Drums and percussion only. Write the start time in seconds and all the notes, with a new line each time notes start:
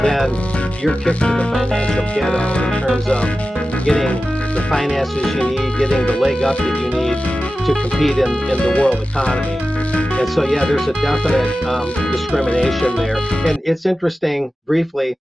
0.04 short guiro
0.20 cowbell, long guiro
0.38 high conga
0.54 high conga, short guiro
0.71 short guiro
0.88 cowbell, long guiro
1.21 high conga, low conga, short guiro
1.39 short guiro
1.55 cowbell, long guiro
1.89 high conga, short guiro
2.06 short guiro
2.22 cowbell, long guiro
2.55 high conga, low timbale, short guiro
2.73 short guiro
2.88 cowbell, long guiro
3.23 high conga, short guiro
3.39 short guiro
3.55 cowbell, long guiro
3.73 high timbale
3.90 high conga, low conga, short guiro
4.06 low timbale, short guiro
4.23 high conga, high timbale, long guiro
4.57 high conga, high timbale, short guiro
4.73 high timbale, short guiro
4.90 high conga, high timbale, long guiro
5.23 high conga, high timbale, low timbale, short guiro
5.41 high timbale, short guiro
5.57 high conga, high timbale, long guiro
5.91 high conga, high timbale, short guiro
6.08 high timbale, short guiro
6.24 high conga, high timbale, long guiro
6.58 high conga, high timbale, short guiro
6.75 high timbale, short guiro
6.92 high conga, high timbale, long guiro
7.25 high conga, high timbale, short guiro
7.41 high timbale, short guiro
7.58 high conga, high timbale, long guiro
7.91 high conga, high timbale, short guiro
8.08 high timbale, short guiro
8.26 high conga, high timbale, long guiro
8.58 high conga, high timbale, short guiro
8.75 high timbale, short guiro
8.92 high conga, high timbale, long guiro
9.26 high conga, high timbale, short guiro
9.43 high timbale, short guiro
9.60 high conga, high timbale, long guiro
9.94 high conga, high timbale, short guiro
10.11 high timbale, short guiro
10.27 high conga, high timbale, long guiro
10.61 high conga, high timbale, short guiro
10.78 high timbale, short guiro
10.95 high conga, high timbale, long guiro
11.28 high conga, high timbale, short guiro
11.45 high timbale, short guiro
11.62 high conga, high timbale, long guiro
11.96 high conga, high timbale, low timbale, short guiro
12.13 high timbale, short guiro
12.29 high conga, high timbale, long guiro
12.63 high conga, high timbale, short guiro
12.80 high timbale, short guiro
12.96 high conga, high timbale, long guiro
13.30 high conga, high timbale, short guiro
13.46 high timbale, short guiro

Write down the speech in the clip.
then you're kicked to the financial ghetto in terms of getting the finances you need, getting the leg up that you need to compete in in the world economy. And so, yeah, there's a definite um, discrimination there. And it's interesting, briefly,